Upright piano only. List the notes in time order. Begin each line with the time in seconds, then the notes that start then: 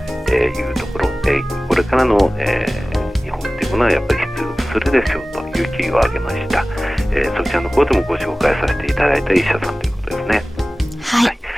0.08 C4 D#4 G#4 A#4
0.55 C4 D#4 G#4 C5
1.02 C4 D#4 G#4 A#4
1.50 C4 F4 G#4 C5
1.97 C4 F4 G#4 C5
2.20 G#2
2.46 D#4 F#4 G#4 C5
2.93 D#4 F#4 G#4 C5
3.42 C#4 F4 G#4 C#5
3.89 C#4 F4 G#4 C#5
4.11 A#2
4.36 D4 F4 G#4 A#4
4.85 D4 F4 G#4 C5
5.06 D#3
5.33 A#3 D#4 G4 A#4
5.82 A#3 D#4 G4 C#5
6.29 A#3 D#4 G4 C5
6.76 A#3 D#4 G4 C#5
6.99 G#2
7.24 C4 D#4 G#4 C5
7.72 C4 D#4 G#4 C5
8.20 C4 D#4 G#4 C5
8.66 C4 D#4 G#4 C5
9.14 C4 F4 G#4 C5
9.62 C4 F4 G#4 C5
10.11 C4 F4 G#4 C5
10.57 C4 F4 G#4 C5
10.79 D#3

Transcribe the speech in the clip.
えいうところ、えこれからの、え日本というものはやっぱり必要とするでしょうという企業を挙げました、えそちらの方でもご紹介させていただいた一社さんということですね。はい、はい、